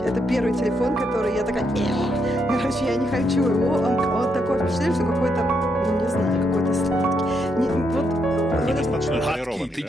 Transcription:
\new Staff \with { instrumentName = "Grand piano" } { \time 6/8 \key fis \minor \tempo 4. = 78 << { r4. r16 d'''8 r8. | r4. r16 d'''8 r8. | r4. r16 cis'''8 r8. | r4. r16 cis'''8 r8. |
r4. r16 cis'''8 r8. | r4 cis''8 r4 d''8 | } \\ { b,,16 b,16 b16 gis'16 d''16 b'16 gis''8 b'16 d''16 gis'16 b16 | cis,16 gis,16 b16 eis'16 d''16 b'16 eis''8 b'16 d''16 eis'16 b16 | fis,16 cis16 a16 fis'16 cis''16 a'16 fis''8 a'16 cis''16 fis'16 a16 | eis,16 eis16 b16 gis'16 cis''16 b'16 gis''8 b'16 cis''16 gis'16 b16 |
fis,16 cis16 a16 fis'16 cis''16 a'16 fis''8 a'16 cis''16 fis'16 a16 | e,16 e16 gis16 gis'8 gis'16 d,16 a,16 a16 fis'8 a'16 | } >> }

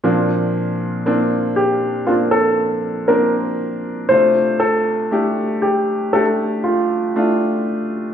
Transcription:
<<
  \new Staff \with { instrumentName = "Grand piano" } { \time 4/4 \key bes \major \tempo 4 = 59 r4. g'8 f'16 a'8. bes'4 | c''8 a'4 g'8 a'8 f'4 r8 | }
  \new Staff \with { instrumentName = "Upright piano" } { \time 4/4 \key bes \major <bes c' d'>4 <bes c' d'>4 <bes c' d'>4 <bes c' d'>4 | <a d' f'>4 <a d' g'>4 <a d' g'>4 <a d' f'>4 | }
  \new Staff \with { instrumentName = "Upright piano" } { \clef bass \time 4/4 \key bes \major <bes, f>4. r2 r8 | c4. r2 r8 | }
>>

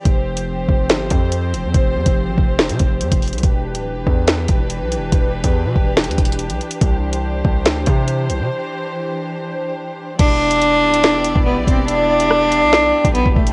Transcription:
<<
  \new Staff \with { instrumentName = "String section" } { \time 4/4 \key e \phrygian \tempo 4 = 142 << { <f c''>1~ | <f c''>1 | <e b'>1~ | <e b'>1 |
<e c''>1~ | <e c''>1 | <b d''>1~ | <b d''>1 | } \\ { <c' g'>1~ | <c' g'>1 | <d' g'>1~ | <d' g'>1~ |
<d' g'>1~ | <d' g'>1 | <e' g'>1~ | <e' g'>1 | } >> }
  \new Staff \with { instrumentName = "Cello" } { \time 4/4 \key e \phrygian r1 | r1 | r1 | r1 |
r1 | r1 | d'2. b8 c'8 | d'2. b8 a8 | }
  \new Staff \with { instrumentName = "808-style bass" } { \clef bass \time 4/4 \key e \phrygian f,,4. f,,8 g,,8 f,4 e,,16 f,16 | f,,8 f,16 f,,8 a,,16 f,,8. c16 f,,8 f,16 f,,8 c,16 | e,,8. d,,16. e,,16. e,4 e,,8. b,,16. e,,16. | e,,8. e,8 b,16 e,,8. e,16 e,,8. b,,16 r8 |
c,4. c,8 d,8 c4 b,,16 c16 | r1 | e,,4. d,,8~ d,,32 e,,8~ e,,32 e,,8 b,,16 e,,8~ | e,,4.~ e,,16 b,,8. r16 b,,8 e,,16 e,,8 | }
  \new DrumStaff \with { instrumentName = "Drums" } \drummode { \time 4/4 <hh bd>8. hh16 r8 bd8 <hh sn>8 <hh bd>8 hh8 hh8 | <hh bd>8. <hh bd>16 r8 bd8 <hh sn>16 hh16 <hh bd>8 hh16 <hh bd>16 <hh hho>32 hh32 hh32 hh32 | <hh bd>8. hh16 r8 bd8 <hh sn>8 <hh bd>8 hh8 hh8 | <hh bd>8. <hh bd>16 r8 bd8 \tuplet 3/2 { <hh sn>16 hh16 hh16 <hh bd>16 hh16 hh16 } hh16 hh16 hh16 hh16 |
<hh bd>8. hh16 r8 bd8 <hh sn>8 <hh bd>8 hh8 hh8 | r4 r4 r4 r4 | <cymc hh bd>8. hh16 hh8. hh16 <hh sn>8 hh16 bd16 r8 <hh bd>8 | hh8. hh16 ss8 hh8 sn8. <hh bd>16 hh16 bd16 bd16 hh16 | }
>>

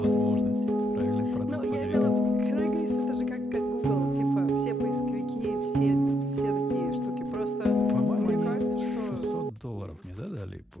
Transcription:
<<
  \new Staff \with { instrumentName = "Handpan" } { \time 3/4 \key gis \minor \tempo 4 = 95 b4 gis'8 b4 gis'8 | b4 gis'8 b4 gis'8 | cis'4 gis'8 b4 gis'8 | cis'4 gis'8 b4 gis'8 |
b4 gis'8 b4 gis'8 | }
  \new Staff \with { instrumentName = "Handpan" } { \clef bass \time 3/4 \key gis \minor gis8 r2 r8 | gis8 r2 r8 | cis8 r2 r8 | cis8 r2 r8 |
gis8 r2 r8 | }
>>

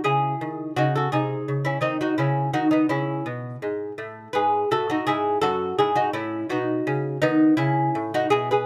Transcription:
<<
  \new Staff \with { instrumentName = "Lute" } { \time 6/8 \key cis \minor \tempo 4. = 56 <e' gis'>4 <dis' fis'>16 <fis' a'>16 <dis' gis'>8. <cis' e'>16 <bis dis'>16 <dis' fis'>16 | <cis' e'>8 <dis' fis'>16 <b dis'>16 <cis' e'>8 r4. | \key e \major <gis' b'>8 <fis' a'>16 <dis' fis'>16 <e' gis'>8 <fis' a'>8 <e' gis'>16 <dis' fis'>16 <cis' e'>8 | <dis' fis'>4 <b dis'>8 <cis' e'>8. <dis' fis'>16 <e' gis'>16 <gis' b'>16 | }
  \new Staff \with { instrumentName = "Lute" } { \clef bass \time 6/8 \key cis \minor cis8 dis8 cis8 bis,8 cis8 dis8 | cis8 dis8 cis8 b,8 gis,8 a,8 | \key e \major gis,8 a,8 gis,8 fis,8 gis,8 a,8 | b,8 cis8 dis8 cis8 a,8 b,8 | }
>>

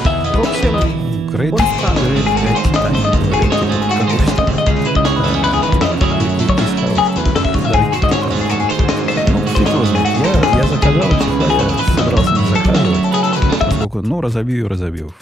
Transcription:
<<
  \new Staff \with { instrumentName = "Clean electric guitar" } { \time 4/4 \key gis \phrygian \tempo 4 = 156 e''8 dis''16 b'16 e''16 b'8 dis''16 r2 | gis'8 bis'16 dis''16 cis''16 bis'8 gis'16 a'16 gis'16 bis'8 dis''16 bis'16 bis'16 dis''16 | bis'8 gis'16 bis'16 dis''16 bis'8 gis'16 fis'16 gis'16 a'8 gis'16 dis''16 bis'16 dis''16 | gis'8 b'16 dis''16 cis''16 b'8 gis'16 b'16 gis'16 b'8 dis''16 cis''16 cis''16 e''16 |
cis''8 a'16 cis''16 e''16 cis''8 a'16 gis'16 a'16 b'8 a'16 e''16 cis''16 e''16 | gis'8 bis'16 dis''16 cis''16 bis'8 gis'16 a'16 gis'16 bis'8 dis''16 bis'16 bis'16 dis''16 | bis'8 gis'16 bis'16 dis''16 bis'8 gis'16 fis'16 gis'16 a'8 gis'16 dis''16 bis'16 dis''16 | gis'8 b'16 dis''16 cis''16 b'8 gis'16 b'16 gis'16 b'8 dis''16 cis''16 cis''16 e''16 |
cis''8 a'16 cis''16 e''16 cis''8 a'16 gis'16 a'16 b'8 a'16 e''16 cis''16 e''16 | }
  \new Staff \with { instrumentName = "Clean electric guitar" } { \time 4/4 \key gis \phrygian << { <e b dis' gis'>8 b8 cis'16 dis'8. r2 | <gis a fis' bis'>8 fis'8 cis''8 a8 fis'8 bis'4 a8~ | a8 fis'8 cis''8 a8 fis'8 bis'4. | r8 e'8 gis'8 a16 b16 e'4. <fis a e' gis'>8 |
e'8 a'8 a8 e'8 b'4. r8 | r8 fis'8 cis''8 a8 fis'8 bis'4 a8~ | a8 fis'8 cis''8 a8 fis'8 bis'4 a8 | <e b e' gis'>8 e'8 gis'8 b8 cis'16 e'16 b'4 r8 |
e'8 a'8 a8 e'8 b'4 a4 | } \\ { e,4. e2~ e8 | gis,4. gis4 dis4. | gis,4. gis4 dis8 a,8 bis,8 | cis4. e4 dis8 e8 fis,8~ |
fis,4 fis4 cis4. fis,8 | gis,4. gis4 dis4. | gis,4. gis4 dis4. | cis4. e4 gis,4 fis,8~ |
fis,4 fis4 cis4. fis,8 | } >> }
  \new Staff \with { instrumentName = "Fingered electric bass" } { \clef bass \time 4/4 \key gis \phrygian e,8. e8. e,8 r2 | gis,,8 r16 gis,,2 gis,,4~ gis,,16 | gis,,8. gis,2 gis,,8 fis,,16 gis,,16 r16 | cis,8 r16 cis,2 f,8. fis,8~ |
fis,8. fis4.~ fis16 e,8 fis,8 gis,8 | gis,8 r16 gis,2 gis,4~ gis,16 | gis,8. gis,2 gis,8 fis,16 dis,16 r16 | cis,8 r16 cis,2 f,8. fis,8~ |
fis,8. fis2 fis,8 e,16 dis,16 r16 | }
  \new DrumStaff \with { instrumentName = "Drums" } \drummode { \time 4/4 <hh bd>8 hh16 bd16 <hh sn>8 <hh bd>8 <cymc bd>4 r4 | <cymc bd>8 hh16 bd16 <hh sn>8 hho16 hh16 hh16 hh16 hh16 <hh bd>16 <hh sn>16 hh16 hho16 hh16 | <hh bd>16 hh16 hh16 <hh bd>16 <hh sn>16 hh16 hh16 hh16 hh16 hh16 hh16 <hh bd>16 <hh sn>16 <hh bd>16 <hho bd>16 hh16 | <hh bd>16 sn16 hh16 bd16 <hh sn>8 hho16 hh16 hh16 <hh sn>16 hh16 <hh bd>16 <hh sn>16 hh16 <hho bd sn>16 hh16 |
hh16 hh16 hh16 <hh bd>16 <hh sn>16 hh16 hh16 hh16 hh16 hh16 hh16 <hh bd sn>16 <hh sn>16 <hh bd>16 <hho bd>16 hh16 | <hh bd>8 hh16 bd16 <hh sn>8 hho16 hh16 hh16 hh16 hh16 <hh bd>16 <hh sn>16 <hh sn>16 hho16 hh16 | <hh bd>16 hh16 hh16 <hh bd sn>16 <hh sn>16 hh16 hh16 hh16 hh16 hh16 hh16 <hh bd>16 <hh sn>16 <hh bd>16 <hho bd>16 hh16 | <hh bd>8 hh16 <bd sn>16 <hh sn>8 hho16 hh16 hh16 hh16 hh16 <hh bd>16 <hh sn>16 <hh sn>16 <hho bd sn>16 hh16 |
hh16 <hh sn>16 hh16 <hh bd>16 <hh sn>16 hh16 hh16 hh16 hh16 <hh sn>16 hh16 <hh bd sn>16 <hh sn>16 <hh bd>16 <hho bd>16 hh16 | }
>>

